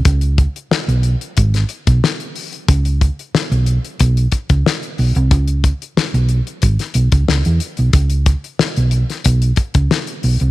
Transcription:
<<
  \new Staff \with { instrumentName = "Fingered electric bass" } { \clef bass \time 4/4 \key cis \minor \tempo 4 = 91 cis,8. r8 b,,8 r16 gis,,8 r16 b,,16 r4 | cis,8. r8 b,,8 r16 b,,8 r16 cis,16 r8 b,,16 bis,,16 | cis,8. r8 b,,8 r16 gis,,16 r16 b,,16 cis,16 cis,16 e,16 r16 b,,16 | cis,8. r8 b,,8 r16 b,,8 r16 cis,16 r8 b,,16 bis,,16 | }
  \new DrumStaff \with { instrumentName = "Drums" } \drummode { \time 4/4 <hh bd>16 hh16 <hh bd>16 hh16 sn16 hh16 hh16 hh16 <hh bd>16 <hh sn>16 hh16 <hh bd>16 sn16 hh16 hho16 hh16 | <hh bd>16 hh16 <hh bd>16 hh16 sn16 hh16 hh16 hh16 <hh bd>16 hh16 <hh bd>16 <hh bd>16 sn16 hh16 hho16 hh16 | <hh bd>16 hh16 <hh bd>16 hh16 sn16 hh16 hh16 hh16 <hh bd>16 <hh sn>16 hh16 <hh bd>16 sn16 hh16 hh16 hh16 | <hh bd>16 hh16 <hh bd>16 hh16 sn16 hh16 hh16 <hh sn>16 <hh bd>16 hh16 <hh bd>16 <hh bd>16 sn16 hh16 hho16 hh16 | }
>>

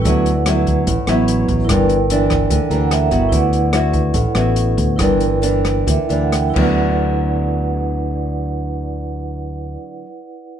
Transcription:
<<
  \new Staff \with { instrumentName = "Vibraphone" } { \time 4/4 \key d \major \tempo 4 = 140 << { r1 | r2 r8 bes''16 fis''16 e''4 | r1 | r4. d''8 e''8. fis''16 g''8 r8 |
r1 | r1 | } \\ { <e' b' d'' fis''>1 | <e' bes' d'' g''>1 | <e' b' d'' fis''>1 | <e' bes' d'' g''>2.~ <e' bes' d'' g''>8 <e' b' d'' fis''>8~ |
<e' b' d'' fis''>1~ | <e' b' d'' fis''>1 | } >> }
  \new Staff \with { instrumentName = "Nylon-string guitar" } { \time 4/4 \key d \major << { <fis b e'>8 r8 <fis b e'>4 r8 <fis b e'>4. | <e bes d'>8 r8 <e bes d'>4. <e bes d'>4 <b e' fis'>8~ | <b e' fis'>4 <b e' fis'>4 r8 <b e' fis'>4. | <e bes d'>4 <e bes d'>4. <e bes d'>4 <d fis b e'>8~ |
<d fis b e'>1~ | <d fis b e'>1 | } \\ { d2 a,2 | g,2 d2 | d2 a,2 | g,2 d4. r8 |
r1 | r1 | } >> }
  \new Staff \with { instrumentName = "Fingered electric bass" } { \clef bass \time 4/4 \key d \major d,2 a,,16 r16 a,,4 a,,8 | g,,2 d,16 r16 d,4 g,,8 | d,2 a,,16 r16 a,,4 d,8 | g,,2 d,16 r16 d,4 d,8~ |
d,1~ | d,1 | }
  \new DrumStaff \with { instrumentName = "Drums" } \drummode { \time 4/4 <hh bd>8 hh8 <hh ss>8 <hh bd>8 <hh bd>8 <hh ss>8 hh8 <hh bd>8 | <hh bd ss>8 hh8 hh8 <hh bd ss>8 <hh bd>8 hh8 <hh ss>8 <hh bd>8 | <hh bd>8 hh8 <hh ss>8 <hh bd>8 <hh bd>8 <hh ss>8 hh8 <hh bd>8 | <hh bd ss>8 hh8 hh8 <hh ss>8 <hh bd>8 hh8 <hh ss>8 <cymc bd>8 |
r4 r4 r4 r4 | r4 r4 r4 r4 | }
>>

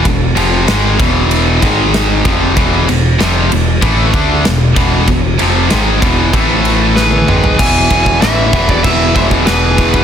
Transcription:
<<
  \new Staff \with { instrumentName = "Lead electric guitar" } { \time 4/4 \tempo 4 = 96 r1 | r1 | r2. b'4 | gis''4 e''8. d''16 e''8 e''8 b'4 | }
  \new Staff \with { instrumentName = "Lead electric guitar" } { \time 4/4 r1 | r1 | r2. gis'4 | e''4 b'8. b'16 b'8 c''8 gis'4 | }
  \new Staff \with { instrumentName = "Distorted electric guitar" } { \clef bass \time 4/4 <e, b,>8 <f, c f>8 <gis, dis gis>8 <e, b, e>4 <gis, dis gis>4 <f, c f>8 | <e, b, e>8 <e, b,>8 <f, c f>8 <e, b,>8 <a, e a>8 <d a d'>8 <e, b,>8 <e, b, e>8 | <e, b,>8 <f, c f>8 <gis, dis gis>8 <e, b, e>8 <a, e a>4. <gis, dis gis>8 | <e, b, e>8 <e, b, e>8 <e, b, e>8 <e, b, e>8 <e, b, e>8 <e, b, e>8 <e, b, e>8 <e, b, e>8 | }
  \new Staff \with { instrumentName = "Distorted electric guitar" } { \clef bass \time 4/4 <e, b,>8 <f, c f>8 <gis, dis gis>8 <e, b, e>4 <gis, dis gis>4 <f, c f>8 | <e, b, e>8 <e, b,>8 <f, c f>8 <e, b,>8 <a, e a>8 <d a d'>8 <e, b,>8 <e, b, e>8 | <e, b,>8 <f, c f>8 <gis, dis gis>8 <e, b, e>8 <a, e a>4. <gis, dis gis>8 | <e, b, e>8 <e, b, e>8 <e, b, e>8 <e, b, e>8 <e, b, e>8 <e, b, e>8 <e, b, e>8 <e, b, e>8 | }
  \new Staff \with { instrumentName = "Picked electric bass" } { \clef bass \time 4/4 e,,8 f,,8 gis,,8 e,,4 gis,,4 f,,8 | e,,8 e,,8 f,,8 e,,8 a,,8 d,8 e,,8 e,,8 | e,,8 f,,8 gis,,8 e,,8 a,,4. gis,,8 | e,,8 e,,8 a,,8 e,,8 e,,8 e,,8 e,,4 | }
  \new DrumStaff \with { instrumentName = "Drums" } \drummode { \time 4/4 <bd cymr>8 cymr8 <cymr sn>8 <bd cymr>8 cymr8 <bd cymr>8 <cymr sn>8 <bd cymr>8 | <bd cymr>8 cymr8 <cymr sn>8 cymr8 <bd cymr>8 <bd cymr>8 <cymr sn>8 <bd cymr>8 | <bd cymr>8 cymr8 <cymr sn>8 <bd cymr>8 <bd cymr>8 cymr8 sn16 tommh16 toml16 tomfh16 | <cymc bd>8 <cymc bd>16 bd16 <cymc sn>8 <cymc bd>16 bd16 <cymc bd>8 <cymc bd>16 bd16 <cymc sn>8 <cymc bd>16 bd16 | }
>>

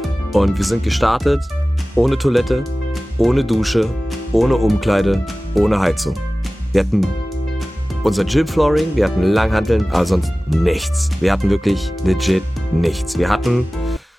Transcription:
<<
  \new Staff \with { instrumentName = "Analog synth lead" } { \time 4/4 \key c \major \tempo 4 = 103 d''8 r16 e''8 r16 f''16 r16 e''8 d''16 r8. c''16 r16 | c''8 r16 c''8 r16 c''16 r2 r16 | d''8 r16 e''8 r16 e''16 r16 d''8 c''16 r4 r16 | c''8 r16 c''8 r16 c''16 r2 r16 |
d''8 r16 e''8 r16 f''16 r16 e''8 d''16 r8. c''16 r16 | c''8 r16 c''8 r16 c''16 r2 r16 | }
  \new Staff \with { instrumentName = "Grand piano" } { \time 4/4 \key c \major r16 <a c' d' f' c''>4~ <a c' d' f' c''>16 r2 r8 | <e' g' c''>4 r8 <e' g' c''>16 r16 <e' g' c''>16 r16 <e' g' c''>8. r16 <e' a' c''>8 | r16 <e' a' d''>4~ <e' a' d''>16 r2 r8 | <e' g' c''>4 r8 <e' g' c''>16 r16 <e' g' c''>16 r16 <e' g' c''>8. r16 <e' g' d''>8 |
r16 <a c' d' f' c''>4~ <a c' d' f' c''>16 r2 r8 | <e' g' c''>4 r8 <e' g' c''>16 r16 <e' g' c''>16 r16 <e' g' c''>8. r16 <e' a' c''>8 | }
  \new Staff \with { instrumentName = "Sub bass" } { \clef bass \time 4/4 \key c \major d,8 d,8. d,8. d,8 d,8. c,8. | c,8 c,8. c,8. c,8 c,8. bes,,16 a,,8~ | a,,8 a,,8. a,,8. a,,8 a,,8. b,,8. | c,8 c,8. c,8. c,8 c,8. c,8. |
d,8 d,8. d,8. d,8 d,8. b,,8. | c,8 c,8. c,8. c,8 c,8. e,16 a,,8 | }
  \new DrumStaff \with { instrumentName = "Drums" } \drummode { \time 4/4 <hh bd>8 hh16 bd16 <hc hh sn>8 <hh bd>8 <hh bd>8 hh8 <hc hh sn>8 hh8 | <hh bd>8 hh8 <hc hh sn>8 <hh bd>8 <hh bd>8 <hh bd>8 <hc hh sn>8 hh8 | <hh bd>8 hh16 bd16 <hc hh sn>8 <hh bd>8 <hh bd>8 hh8 <hc hh sn>8 hho8 | <hh bd>8 hh8 <hc hh sn>8 <hh bd>8 <hh bd>8 <hh bd>8 <hc hh sn>8 hh8 |
<hh bd>8 hh16 bd16 <hc hh sn>8 <hh bd>8 <hh bd>8 hh8 <hc hh sn>8 hh8 | <hh bd>8 hh8 <hc hh sn>8 <hh bd>8 <hh bd>8 <hh bd>8 <hc hh sn>8 hh8 | }
>>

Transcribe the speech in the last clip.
Und wir sind gestartet ohne Toilette, ohne Dusche, ohne Umkleide, ohne Heizung. Wir hatten unser Gym-Flooring, wir hatten Langhanteln, aber sonst nichts. Wir hatten wirklich legit nichts. Wir hatten